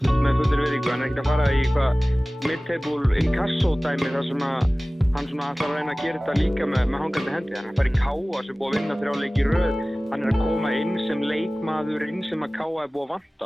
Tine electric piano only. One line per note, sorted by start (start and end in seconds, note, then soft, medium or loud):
0.01 3.15 B2 medium
0.01 3.16 B3 soft
0.06 0.13 C#4 soft
0.06 3.18 A4 medium
0.10 3.20 D#4 medium
0.10 3.19 C#5 medium
3.18 6.31 E3 medium
3.18 6.32 B3 medium
3.18 6.33 F#4 medium
3.24 6.34 A4 medium
3.24 5.56 D5 medium
5.60 5.81 G#5 soft
5.60 5.80 B5 medium
5.81 5.97 F#5 medium
5.81 5.97 A5 medium
5.99 6.20 D5 medium
5.99 6.19 F#5 medium
6.21 6.58 C#5 soft
6.21 6.58 E5 medium
6.34 8.68 G3 medium
6.34 8.69 D4 medium
6.38 8.70 F#4 medium
6.38 8.71 A4 medium
6.43 8.72 B4 medium
8.72 9.52 G#3 medium
8.72 9.52 G#4 medium
8.72 9.53 B4 medium
8.72 9.53 D5 medium
8.77 9.54 F5 medium
9.45 9.72 A3 medium
9.49 9.75 E4 medium
9.54 9.77 G#4 medium
9.58 9.79 B4 medium
9.62 9.82 C#5 medium
10.24 12.64 A3 medium
10.28 12.64 E4 medium
10.32 12.64 G#5 medium
10.37 12.64 B4 medium
10.41 12.64 C#5 medium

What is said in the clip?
veist, með fullir veringu, hann er ekki að fara í eitthvað mid-table inkasso dæmi þar sem að hann svona ætlar að reyna að gera þetta líka með, með hangandi hendi, hann fara í káa sem búið að vinna þrjá leiki í röð, hann er að koma inn sem leikmaður inn sem að káa er búið að vanta,